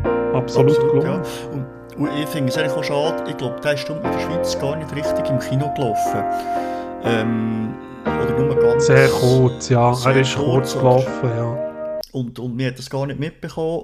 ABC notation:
X:1
M:4/4
L:1/8
Q:1/4=60
K:Bb
V:1 name="Soft synth lead"
B B2 z c2 d2 | c e2 f4 z | B B2 z c2 d e |]
V:2 name="Grand piano"
[CDFB]2 [CDFB]2 [CDFc] [CDFB] [CDFB]2 | [CEFA]2 [CEFA]2 [CEFG] [CEFc] [CEFG]2 | [B,EGB]2 [B,EGc]2 [B,EGB] [B,EGB] [B,EGB]2 |]
V:3 name="Grand piano" clef=bass
[B,,,B,,]8 | [F,,,F,,]8 | [E,,E,]8 |]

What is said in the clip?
absolut, absolut gelungen. Ja. Und, und, ich finde es eigentlich auch schade, ich glaube, der ist in der Schweiz gar nicht richtig im Kino gelaufen. Ähm, oder nur ganz... Sehr kurz, ja. Sehr er ist kurz, kurz gelaufen, ja. Und, und wir haben das gar nicht mitbekommen.